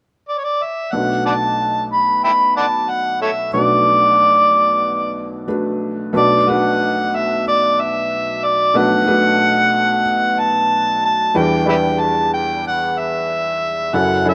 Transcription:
0.28 D5
0.38 C#5
0.44 D5
0.63 E5
0.92 B1 B2 A3 D4 F#4 B4 F#5
1.26 D5 F#5 A5
1.92 B5
2.24 E5 G5 B5
2.57 D5 F#5 A5
2.90 F#5
3.22 A4 C#5 E5
3.54 B1 B2 A3 D4 F#4 B4 D5
5.48 A3 D4 F#4 B4
6.13 B1 B2 A3 D4 F#4 B4
6.17 D5
6.48 A3 D4 F#4 B4 F#5
7.16 E5
7.48 D5
7.80 E5
8.44 D5
8.74 B1 B2 A3 D4 F#4 B4 F#5
9.06 A3 D4 F#4 B4
10.39 A5
11.05 A5
11.34 E2 E3 G3 D4 E4 B4 G5
11.66 G3 D4 E4 B4 E5 G5
12.01 A5
12.34 G5
12.68 F#5
12.98 E5
13.93 F#1 F#2 F#3 C#4 E4 A4 F#5
14.25 F#3 C#4 E4 A4 E5

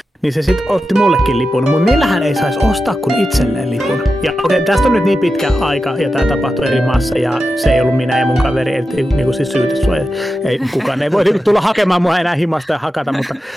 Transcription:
0.48 A#4, kick
0.95 B4
1.19 G2 G4, kick
1.66 D5
1.87 F5, kick
1.92 D3 D4
2.36 G4 G5
2.60 G2 G5, kick
3.09 D4 F5
3.34 D3 B3, kick
3.80 D5
3.84 G4
4.06 G2 G4, kick
4.50 D5
4.74 B4, kick
4.79 D3 D4
5.27 E4
5.39 G4
5.49 G2, kick
5.98 D4
6.18 A#4
6.22 A2, kick
6.66 C5
6.70 B2
6.94 C3 E4, kick
7.32 C#5
7.40 D5
7.63 E3 C4 E5, kick
8.12 E4 G5
8.36 G2 G5, kick
8.87 C4
9.11 E3 G3, kick
9.54 D5
9.60 E4
9.83 G2 G4, kick

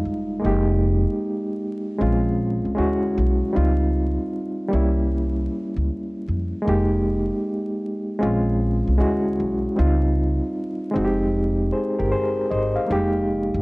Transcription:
Already playing: G3 G#3 D#4 F4 F5
0.05 F1
0.39 G#3 A#3
0.44 F1 D#4 G4
1.99 A#1 G#3 C4 C#4 F4
2.65 C2
2.75 D2 G#3 C#4 E4 F#4
3.18 B1
3.53 C#2 G3 C4 D#4 F4
4.68 G3 A#3
4.73 C2 C#4 E4
5.76 C#2
6.28 F2
6.62 G#3 A#3
6.67 F1 D#4 G4
8.19 A#1 G#3 C4 C#4 F4
8.88 C2
8.98 D2 G#3 C#4 E4 F#4
9.40 B1
9.76 C#2 G3 C4 D#4 F4
10.91 G#3 C4
10.96 F1 D#4 F#4
11.04 G4
11.72 G#4 C5
11.99 G1 G4 A#4
12.12 G#4 C5
12.50 G#1 C5 D#5
12.76 F5
12.85 G3 A#3
12.90 F1 G#3 D#4 G4
13.54 G1

